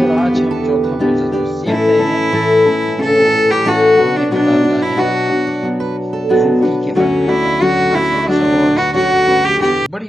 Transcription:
0.00 1.64 E2 medium
0.00 1.64 D3 medium
0.00 1.01 B3 medium
0.00 0.33 B3 soft
0.00 0.34 D4 soft
0.00 1.63 G4 medium
0.00 0.34 G4 medium
0.18 0.33 G4 medium
0.33 0.99 E3 medium
0.33 0.99 B3 medium
0.33 1.00 D4 medium
0.33 1.00 G4 medium
0.51 0.66 A4 medium
0.84 0.99 B4 medium
0.99 1.33 E3 medium
0.99 1.33 B3 medium
0.99 1.32 D4 medium
0.99 1.31 G4 medium
1.32 1.67 B3 soft
1.32 1.66 D4 medium
1.32 1.66 G4 medium
1.32 1.49 D5 medium
1.65 3.95 A2 medium
1.65 1.99 A2 medium
1.65 3.95 E3 medium
1.65 1.99 E3 medium
1.65 1.99 A3 medium
1.65 3.95 C#4 medium
1.65 2.00 C#4 medium
1.65 1.99 E4 medium
1.65 2.95 E4 loud
1.65 1.98 A4 medium
1.99 2.32 A3 soft
1.99 2.32 C#4 soft
1.99 2.32 E4 soft
1.99 2.32 A4 medium
1.99 2.15 E5 medium
2.32 2.65 A2 medium
2.32 2.65 E3 medium
2.32 2.66 A3 medium
2.32 2.66 C#4 medium
2.32 2.65 E4 medium
2.32 2.64 A4 medium
2.32 2.48 C#5 medium
2.65 2.97 A3 soft
2.65 2.98 C#4 medium
2.65 2.99 E4 soft
2.65 2.98 A4 medium
2.82 2.98 E5 medium
2.98 3.64 A3 medium
2.98 3.65 C#4 medium
2.98 3.65 E4 medium
2.98 3.65 A4 medium
2.98 3.52 A4 loud
3.15 3.31 C#5 medium
3.49 3.69 G4 loud
3.49 3.66 B4 medium
3.65 3.98 A2 medium
3.65 3.98 E3 medium
3.65 3.98 A3 medium
3.65 3.98 C#4 medium
3.65 3.98 E4 medium
3.65 4.18 F#4 loud
3.65 3.97 A4 medium
3.65 3.81 C#5 medium
3.97 6.93 B2 medium
3.97 6.93 F#3 medium
3.97 4.30 B3 medium
3.97 4.31 D4 medium
3.97 6.93 D4 medium
3.97 4.31 F#4 medium
3.97 4.14 B4 medium
4.16 4.32 D4 medium
4.30 4.64 B2 medium
4.30 4.64 F#3 medium
4.30 4.64 B3 medium
4.30 4.63 D4 medium
4.30 4.83 D4 loud
4.30 4.62 F#4 loud
4.63 4.96 B3 soft
4.63 4.96 D4 medium
4.63 4.97 F#4 medium
4.63 4.80 D5 medium
4.82 5.00 E4 medium
4.96 5.30 B2 medium
4.96 5.30 F#3 medium
4.96 5.30 B3 medium
4.96 5.30 D4 medium
4.96 5.28 F#4 medium
4.96 5.64 F#4 medium
4.96 5.13 B4 medium
5.29 5.62 B3 soft
5.29 5.63 D4 soft
5.29 5.63 F#4 medium
5.47 5.63 D5 medium
5.62 6.29 F#3 medium
5.62 6.29 B3 medium
5.62 6.30 D4 medium
5.62 6.30 F#4 medium
5.80 5.96 B4 medium
6.13 6.29 A4 medium
6.29 6.62 B2 medium
6.29 6.63 F#3 medium
6.29 6.63 B3 medium
6.29 6.62 D4 medium
6.29 6.60 F#4 loud
6.61 6.95 B3 medium
6.61 6.96 D4 medium
6.61 6.95 F#4 medium
6.61 6.78 B4 medium
6.95 9.58 D2 medium
6.95 7.28 D3 medium
6.95 9.58 D3 medium
6.95 7.29 F#3 medium
6.95 7.29 A3 medium
6.95 7.28 C#4 medium
6.95 7.30 C#4 medium
6.95 9.58 F#4 medium
6.95 7.26 F#4 medium
7.27 7.61 A3 soft
7.27 7.61 C#4 medium
7.27 7.64 E4 loud
7.27 7.61 F#4 medium
7.27 7.44 D5 medium
7.61 7.94 D3 medium
7.61 7.95 F#3 medium
7.61 7.95 A3 medium
7.61 7.94 C#4 medium
7.61 7.96 F#4 loud
7.61 7.93 F#4 medium
7.61 7.78 C#5 medium
7.94 8.27 A3 soft
7.94 8.28 C#4 medium
7.94 8.28 E4 loud
7.94 8.28 F#4 medium
8.12 8.27 D5 medium
8.27 8.93 F#3 medium
8.27 8.94 A3 medium
8.27 8.79 D4 loud
8.27 8.94 F#4 medium
8.45 8.60 C#5 medium
8.78 8.94 F#4 loud
8.78 8.93 B4 medium
8.94 9.27 D3 medium
8.94 9.27 F#3 medium
8.94 9.28 A3 medium
8.94 9.27 C#4 medium
8.94 9.46 F#4 loud
8.94 9.26 F#4 medium
8.94 9.10 C#5 medium
9.27 9.60 A3 soft
9.27 9.61 C#4 medium
9.27 9.60 F#4 medium
9.27 9.43 B4 medium
9.44 9.60 G4 loud
9.60 9.86 E2 medium
9.60 9.86 D3 medium
9.60 9.86 E3 medium
9.60 9.86 B3 medium
9.60 9.86 D4 medium
9.60 9.86 G4 medium
9.60 9.86 G4 loud

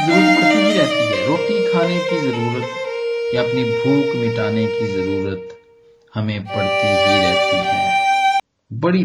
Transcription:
0.00 0.11 G5 medium
0.10 0.47 D#4 medium
0.10 0.50 F5 medium
0.50 0.71 D5 medium
0.70 0.91 D#5 medium
0.90 1.13 D5 medium
1.13 1.36 C5 medium
1.35 1.84 A#4 medium
1.83 2.09 C5 medium
2.08 2.35 A#4 medium
2.33 2.61 A4 medium
2.62 2.90 C5 medium
2.89 5.15 A#4 medium
6.49 7.60 G4 medium
6.49 7.61 D5 medium
7.65 8.40 G5 medium

